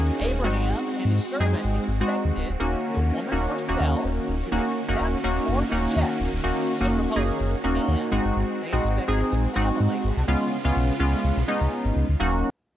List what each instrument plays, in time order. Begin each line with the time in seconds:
Already playing: sub bass D#2, supersaw synth D#3 A#3 C#4 F#4, analog polysynth A#3 C#4 D#4 G#4
0.20 sub bass D#1
0.44 sub bass G#1, supersaw synth G#3 C4, analog polysynth G#3 C4 D#4 F#4
1.05 sub bass G#2
1.40 sub bass F#2, analog polysynth G#3 C4 D#4 G#4
1.64 sub bass G#1
1.88 sub bass G#1
2.01 analog polysynth G#3 C4 D#4 F#4
2.25 sub bass D#2
2.36 sub bass C#1
2.49 sub bass D1
2.60 sub bass D#1, supersaw synth D#3 A#3 C#4, analog polysynth A#3 C#4 D#4 F#4
2.97 sub bass D#2
3.32 sub bass D#1, analog polysynth A#3 C#4 D#4 F#4
3.69 sub bass D#1, analog polysynth A#3 C#4 D#4 F#4
3.80 sub bass D#2
4.04 sub bass D#1
4.28 sub bass D1
4.52 sub bass D#1, supersaw synth D#3 A#3 C#4 F#4, analog polysynth A#3 C#4 D#4 F#4
4.89 sub bass F#1, analog polysynth A#3 C#4 D#4 F#4
5.00 sub bass D#1
5.24 sub bass D#1, analog polysynth A#3 C#4 D#4 F#4
5.48 sub bass F#1
5.71 sub bass D#1, analog polysynth A#3 C#4 D#4 F#4
5.96 sub bass D#2
6.20 sub bass D#1
6.33 sub bass D1
6.44 sub bass D#1, analog polysynth A#3 C#4 D#4 F#4
6.80 sub bass F#1, analog polysynth A#3 C#4 D#4 F#4
6.92 sub bass D#1
7.16 sub bass F#1, analog polysynth A#3 C#4 D#4 G#4
7.40 sub bass F#1
7.64 sub bass D#1, analog polysynth A#3 C#4 D#4 F#4
7.88 sub bass D#2
8.12 sub bass G#1, analog polysynth G#3 C4 D#4 F#4, supersaw synth G#3 C4
8.25 sub bass G1
8.36 sub bass G#1
8.72 sub bass A#1, analog polysynth G#3 C4 D#4 F#4
8.84 sub bass G#1
9.08 sub bass G#1, analog polysynth G#3 C4 D#4 G#4
9.32 sub bass A#1
9.56 sub bass G#1, analog polysynth G#3 C4 D#4 F#4
9.80 sub bass G#2
10.04 sub bass G#1
10.17 sub bass C2
10.28 sub bass C#2, supersaw synth C#3 B3 F4, analog polysynth G#3 B3 C#4 F4
10.65 sub bass C#2, analog polysynth G#3 B3 C#4 F4
10.76 sub bass B1
11.00 sub bass C#2, analog polysynth G#3 B3 C#4 F4
11.24 sub bass C#2
11.37 sub bass B1
11.48 analog polysynth G#3 B3 C#4 D#4
11.61 sub bass C#2
11.85 sub bass G#1
11.96 sub bass C#2
12.09 sub bass D2
12.20 sub bass D#1, analog polysynth F#3 A#3 C#4 D#4 F#4